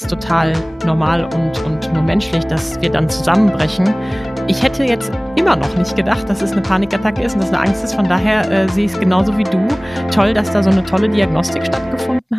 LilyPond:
<<
  \new Staff \with { instrumentName = "Synth arpeggio sound" } { \time 4/4 \key f \lydian \tempo 4 = 118 a'16 r16 g''16 e''16 a'16 r16 a'16 r16 g''16 e''16 a'16 r16 a'16 r16 g''16 e''16 | a'16 r16 a'16 r16 g''16 e''16 a'16 r16 a'16 r16 g''16 e''16 a'16 r16 a'16 r16 | g''16 e''16 a'16 r16 a'16 r16 g''16 e''16 a'16 r16 a'16 r16 g''16 e''16 a'16 r16 | a'16 r16 g''16 e''16 a'16 r16 a'16 r16 g''16 e''16 r16 g''16 g''16 r16 g''16 a''16 |
a'16 r16 f''16 e''16 c''16 r16 a'16 r16 f''16 e''16 c''16 r16 a'16 r16 f''16 e''16 | c''16 r16 a'16 r16 f''16 e''16 c''16 r16 a'16 r16 f''16 e''16 c''16 r16 a'16 r16 | }
  \new Staff \with { instrumentName = "Felt piano" } { \time 4/4 \key f \lydian a8 e'8 e'8 a8 c'8 e'8 a8 c'8 | a8 e'8 e'8 a8 c'8 e'8 a8 c'8 | a8 e'8 e'8 a8 c'8 e'8 a8 c'8 | a8 e'8 e'8 a8 c'8 e'8 a8 c'8 |
a8 e'8 e'8 a8 c'8 e'8 a8 c'8 | a8 e'8 e'8 a8 c'8 e'8 a8 c'8 | }
  \new Staff \with { instrumentName = "String section" } { \clef bass \time 4/4 \key f \lydian r1 | r1 | r1 | r1 |
f1~ | f1 | }
  \new Staff \with { instrumentName = "Double bass section" } { \clef bass \time 4/4 \key f \lydian c,1~ | c,1~ | c,1~ | c,1 |
f,1~ | f,1 | }
  \new DrumStaff \with { instrumentName = "Drums" } \drummode { \time 4/4 bd8 hh8 <hc bd>8 hh8 bd8 hh8 <hc bd>8 hh8 | bd8 hh8 <hc bd>8 hh8 bd8 hh8 <hc bd>8 hh8 | bd8 hh8 <hc bd>8 hh8 bd8 hh8 <hc bd>8 hh8 | bd8 hh8 <hc bd>8 hh8 bd8 hh8 <hc bd>8 hh8 |
bd8 hh8 <hc bd>8 hh8 bd8 hh8 <hc bd>8 hh8 | bd8 hh8 <hc bd>8 hh8 bd8 hh8 <hc bd>8 hh8 | }
>>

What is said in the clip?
es total normal und, und nur menschlich, dass wir dann zusammenbrechen. Ich hätte jetzt immer noch nicht gedacht, dass es eine Panikattacke ist und dass es eine Angst ist. Von daher äh, sehe ich es genauso wie du. Toll, dass da so eine tolle Diagnostik stattgefunden